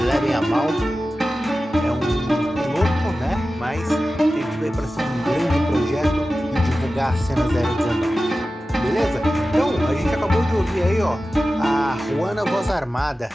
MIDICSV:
0, 0, Header, 1, 4, 480
1, 0, Start_track
1, 0, Tempo, 539084
1, 2510, Time_signature, 7, 2, 24, 8
1, 5860, Tempo, 530504
1, 11412, End_track
2, 0, Start_track
2, 0, Title_t, "Sitar"
2, 0, Program_c, 0, 104
2, 0, Note_on_c, 0, 65, 77
2, 103, Note_off_c, 0, 65, 0
2, 106, Note_on_c, 0, 62, 76
2, 228, Note_off_c, 0, 62, 0
2, 248, Note_on_c, 0, 61, 77
2, 359, Note_off_c, 0, 61, 0
2, 368, Note_on_c, 0, 64, 88
2, 479, Note_off_c, 0, 64, 0
2, 484, Note_on_c, 0, 62, 76
2, 597, Note_off_c, 0, 62, 0
2, 606, Note_on_c, 0, 65, 82
2, 718, Note_off_c, 0, 65, 0
2, 724, Note_on_c, 0, 69, 84
2, 827, Note_off_c, 0, 69, 0
2, 1070, Note_on_c, 0, 58, 83
2, 1316, Note_off_c, 0, 58, 0
2, 1317, Note_on_c, 0, 61, 77
2, 1539, Note_off_c, 0, 61, 0
2, 1543, Note_on_c, 0, 62, 79
2, 1789, Note_off_c, 0, 62, 0
2, 1793, Note_on_c, 0, 65, 86
2, 2038, Note_off_c, 0, 65, 0
2, 2041, Note_on_c, 0, 62, 90
2, 2276, Note_off_c, 0, 62, 0
2, 2279, Note_on_c, 0, 61, 73
2, 2522, Note_off_c, 0, 61, 0
2, 2536, Note_on_c, 0, 58, 71
2, 3207, Note_off_c, 0, 58, 0
2, 3241, Note_on_c, 0, 69, 37
2, 3459, Note_off_c, 0, 69, 0
2, 3469, Note_on_c, 0, 62, 75
2, 3692, Note_off_c, 0, 62, 0
2, 3728, Note_on_c, 0, 64, 98
2, 4165, Note_off_c, 0, 64, 0
2, 4440, Note_on_c, 0, 58, 76
2, 4680, Note_off_c, 0, 58, 0
2, 4680, Note_on_c, 0, 61, 81
2, 4894, Note_off_c, 0, 61, 0
2, 4898, Note_on_c, 0, 62, 84
2, 5111, Note_off_c, 0, 62, 0
2, 5115, Note_on_c, 0, 65, 85
2, 5368, Note_off_c, 0, 65, 0
2, 5372, Note_on_c, 0, 62, 83
2, 5607, Note_off_c, 0, 62, 0
2, 5611, Note_on_c, 0, 61, 68
2, 5836, Note_on_c, 0, 58, 75
2, 5862, Note_off_c, 0, 61, 0
2, 6117, Note_on_c, 0, 69, 36
2, 6335, Note_off_c, 0, 69, 0
2, 6355, Note_on_c, 0, 69, 30
2, 6565, Note_on_c, 0, 62, 76
2, 6575, Note_off_c, 0, 69, 0
2, 6595, Note_off_c, 0, 58, 0
2, 6679, Note_off_c, 0, 62, 0
2, 6683, Note_on_c, 0, 64, 70
2, 6808, Note_off_c, 0, 64, 0
2, 6811, Note_on_c, 0, 65, 76
2, 6939, Note_off_c, 0, 65, 0
2, 6942, Note_on_c, 0, 62, 69
2, 7041, Note_off_c, 0, 62, 0
2, 7045, Note_on_c, 0, 64, 76
2, 7289, Note_off_c, 0, 64, 0
2, 7293, Note_on_c, 0, 65, 88
2, 7424, Note_on_c, 0, 58, 63
2, 7426, Note_off_c, 0, 65, 0
2, 7539, Note_off_c, 0, 58, 0
2, 7802, Note_on_c, 0, 69, 32
2, 7813, Note_on_c, 0, 58, 72
2, 8021, Note_off_c, 0, 69, 0
2, 8036, Note_on_c, 0, 61, 78
2, 8050, Note_off_c, 0, 58, 0
2, 8264, Note_off_c, 0, 61, 0
2, 8268, Note_on_c, 0, 62, 79
2, 8271, Note_on_c, 0, 69, 34
2, 8494, Note_off_c, 0, 69, 0
2, 8518, Note_off_c, 0, 62, 0
2, 8529, Note_on_c, 0, 65, 86
2, 8532, Note_on_c, 0, 69, 34
2, 8745, Note_off_c, 0, 69, 0
2, 8762, Note_on_c, 0, 69, 34
2, 8766, Note_off_c, 0, 65, 0
2, 8769, Note_on_c, 0, 62, 76
2, 8981, Note_off_c, 0, 69, 0
2, 8994, Note_off_c, 0, 62, 0
2, 8997, Note_on_c, 0, 61, 69
2, 8999, Note_on_c, 0, 69, 29
2, 9218, Note_off_c, 0, 69, 0
2, 9239, Note_on_c, 0, 58, 75
2, 9243, Note_off_c, 0, 61, 0
2, 9489, Note_on_c, 0, 69, 37
2, 9704, Note_off_c, 0, 69, 0
2, 9726, Note_on_c, 0, 69, 35
2, 9918, Note_off_c, 0, 58, 0
2, 9942, Note_off_c, 0, 69, 0
2, 9954, Note_on_c, 0, 69, 38
2, 10175, Note_off_c, 0, 69, 0
2, 10175, Note_on_c, 0, 62, 83
2, 10428, Note_off_c, 0, 62, 0
2, 10431, Note_on_c, 0, 64, 93
2, 10667, Note_on_c, 0, 69, 38
2, 10873, Note_off_c, 0, 64, 0
2, 10889, Note_off_c, 0, 69, 0
2, 10898, Note_on_c, 0, 69, 36
2, 11123, Note_off_c, 0, 69, 0
2, 11180, Note_on_c, 0, 58, 87
2, 11406, Note_off_c, 0, 58, 0
2, 11412, End_track
3, 0, Start_track
3, 0, Title_t, "Tanpura"
3, 0, Program_c, 1, 104
3, 0, Note_on_c, 1, 45, 59
3, 0, Note_on_c, 1, 52, 58
3, 0, Note_on_c, 1, 57, 57
3, 160, Note_off_c, 1, 52, 0
3, 164, Note_on_c, 1, 52, 45
3, 697, Note_off_c, 1, 57, 0
3, 697, Note_on_c, 1, 57, 57
3, 1244, Note_off_c, 1, 57, 0
3, 1244, Note_on_c, 1, 57, 52
3, 1784, Note_off_c, 1, 45, 0
3, 1787, Note_on_c, 1, 45, 51
3, 2345, Note_off_c, 1, 52, 0
3, 2349, Note_on_c, 1, 52, 62
3, 2893, Note_off_c, 1, 57, 0
3, 2893, Note_on_c, 1, 57, 55
3, 3416, Note_off_c, 1, 57, 0
3, 3416, Note_on_c, 1, 57, 60
3, 3972, Note_off_c, 1, 45, 0
3, 3975, Note_on_c, 1, 45, 59
3, 4505, Note_off_c, 1, 52, 0
3, 4509, Note_on_c, 1, 52, 57
3, 5050, Note_off_c, 1, 57, 0
3, 5050, Note_on_c, 1, 57, 55
3, 5604, Note_off_c, 1, 57, 0
3, 5604, Note_on_c, 1, 57, 50
3, 6160, Note_off_c, 1, 45, 0
3, 6164, Note_on_c, 1, 45, 52
3, 6704, Note_off_c, 1, 52, 0
3, 6707, Note_on_c, 1, 52, 55
3, 7244, Note_off_c, 1, 57, 0
3, 7244, Note_on_c, 1, 57, 55
3, 7794, Note_off_c, 1, 57, 0
3, 7794, Note_on_c, 1, 57, 54
3, 8338, Note_off_c, 1, 45, 0
3, 8342, Note_on_c, 1, 45, 53
3, 8869, Note_off_c, 1, 52, 0
3, 8873, Note_on_c, 1, 52, 50
3, 9236, Note_off_c, 1, 52, 0
3, 9236, Note_on_c, 1, 52, 53
3, 9789, Note_off_c, 1, 57, 0
3, 9789, Note_on_c, 1, 57, 61
3, 10333, Note_off_c, 1, 57, 0
3, 10333, Note_on_c, 1, 57, 64
3, 10851, Note_off_c, 1, 45, 0
3, 10855, Note_on_c, 1, 45, 62
3, 11412, Note_off_c, 1, 45, 0
3, 11412, Note_off_c, 1, 52, 0
3, 11412, Note_off_c, 1, 57, 0
3, 11412, End_track
4, 0, Start_track
4, 0, Title_t, "Tabla"
4, 93, Note_on_c, 9, 60, 67
4, 182, Note_off_c, 9, 60, 0
4, 584, Note_on_c, 9, 63, 74
4, 673, Note_off_c, 9, 63, 0
4, 1075, Note_on_c, 9, 63, 72
4, 1164, Note_off_c, 9, 63, 0
4, 1306, Note_on_c, 9, 60, 54
4, 1396, Note_off_c, 9, 60, 0
4, 1544, Note_on_c, 9, 60, 68
4, 1544, Note_on_c, 9, 64, 64
4, 1634, Note_off_c, 9, 60, 0
4, 1634, Note_off_c, 9, 64, 0
4, 2022, Note_on_c, 9, 62, 77
4, 2111, Note_off_c, 9, 62, 0
4, 2143, Note_on_c, 9, 62, 50
4, 2232, Note_off_c, 9, 62, 0
4, 2274, Note_on_c, 9, 37, 52
4, 2363, Note_off_c, 9, 37, 0
4, 2387, Note_on_c, 9, 62, 57
4, 2476, Note_off_c, 9, 62, 0
4, 2504, Note_on_c, 9, 60, 94
4, 2504, Note_on_c, 9, 64, 87
4, 2593, Note_off_c, 9, 60, 0
4, 2593, Note_off_c, 9, 64, 0
4, 2985, Note_on_c, 9, 60, 65
4, 2985, Note_on_c, 9, 64, 61
4, 3074, Note_off_c, 9, 60, 0
4, 3074, Note_off_c, 9, 64, 0
4, 3224, Note_on_c, 9, 62, 48
4, 3313, Note_off_c, 9, 62, 0
4, 3335, Note_on_c, 9, 64, 52
4, 3424, Note_off_c, 9, 64, 0
4, 3450, Note_on_c, 9, 62, 74
4, 3539, Note_off_c, 9, 62, 0
4, 3566, Note_on_c, 9, 62, 59
4, 3655, Note_off_c, 9, 62, 0
4, 3696, Note_on_c, 9, 37, 55
4, 3786, Note_off_c, 9, 37, 0
4, 3820, Note_on_c, 9, 62, 54
4, 3909, Note_off_c, 9, 62, 0
4, 3943, Note_on_c, 9, 63, 75
4, 4032, Note_off_c, 9, 63, 0
4, 4184, Note_on_c, 9, 60, 56
4, 4273, Note_off_c, 9, 60, 0
4, 4424, Note_on_c, 9, 63, 75
4, 4514, Note_off_c, 9, 63, 0
4, 4659, Note_on_c, 9, 60, 50
4, 4748, Note_off_c, 9, 60, 0
4, 4894, Note_on_c, 9, 60, 69
4, 4894, Note_on_c, 9, 64, 65
4, 4983, Note_off_c, 9, 60, 0
4, 4983, Note_off_c, 9, 64, 0
4, 5139, Note_on_c, 9, 62, 55
4, 5228, Note_off_c, 9, 62, 0
4, 5376, Note_on_c, 9, 63, 73
4, 5376, Note_on_c, 9, 64, 67
4, 5466, Note_off_c, 9, 63, 0
4, 5466, Note_off_c, 9, 64, 0
4, 5858, Note_on_c, 9, 60, 87
4, 5858, Note_on_c, 9, 64, 78
4, 5949, Note_off_c, 9, 60, 0
4, 5949, Note_off_c, 9, 64, 0
4, 6330, Note_on_c, 9, 60, 65
4, 6330, Note_on_c, 9, 64, 60
4, 6421, Note_off_c, 9, 60, 0
4, 6421, Note_off_c, 9, 64, 0
4, 6584, Note_on_c, 9, 62, 50
4, 6675, Note_off_c, 9, 62, 0
4, 6698, Note_on_c, 9, 64, 49
4, 6788, Note_off_c, 9, 64, 0
4, 6824, Note_on_c, 9, 60, 78
4, 6915, Note_off_c, 9, 60, 0
4, 7303, Note_on_c, 9, 63, 77
4, 7393, Note_off_c, 9, 63, 0
4, 7536, Note_on_c, 9, 60, 56
4, 7626, Note_off_c, 9, 60, 0
4, 7773, Note_on_c, 9, 63, 73
4, 7864, Note_off_c, 9, 63, 0
4, 8017, Note_on_c, 9, 60, 56
4, 8107, Note_off_c, 9, 60, 0
4, 8261, Note_on_c, 9, 60, 75
4, 8261, Note_on_c, 9, 64, 69
4, 8351, Note_off_c, 9, 60, 0
4, 8351, Note_off_c, 9, 64, 0
4, 8503, Note_on_c, 9, 64, 52
4, 8593, Note_off_c, 9, 64, 0
4, 8740, Note_on_c, 9, 60, 70
4, 8740, Note_on_c, 9, 64, 62
4, 8831, Note_off_c, 9, 60, 0
4, 8831, Note_off_c, 9, 64, 0
4, 8985, Note_on_c, 9, 64, 46
4, 9075, Note_off_c, 9, 64, 0
4, 9224, Note_on_c, 9, 60, 105
4, 9224, Note_on_c, 9, 64, 83
4, 9315, Note_off_c, 9, 60, 0
4, 9315, Note_off_c, 9, 64, 0
4, 9706, Note_on_c, 9, 60, 71
4, 9706, Note_on_c, 9, 64, 67
4, 9797, Note_off_c, 9, 60, 0
4, 9797, Note_off_c, 9, 64, 0
4, 9939, Note_on_c, 9, 62, 54
4, 10029, Note_off_c, 9, 62, 0
4, 10055, Note_on_c, 9, 64, 52
4, 10145, Note_off_c, 9, 64, 0
4, 10178, Note_on_c, 9, 60, 80
4, 10269, Note_off_c, 9, 60, 0
4, 10656, Note_on_c, 9, 63, 81
4, 10747, Note_off_c, 9, 63, 0
4, 10895, Note_on_c, 9, 60, 59
4, 10985, Note_off_c, 9, 60, 0
4, 11138, Note_on_c, 9, 63, 73
4, 11228, Note_off_c, 9, 63, 0
4, 11377, Note_on_c, 9, 60, 58
4, 11412, Note_off_c, 9, 60, 0
4, 11412, End_track
0, 0, End_of_file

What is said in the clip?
levem a mal é um piloto, né? Mas tem tudo aí para ser um grande projeto e divulgar a cena 019. Beleza? Então, a gente acabou de ouvir aí, ó, a Juana Voz Armada,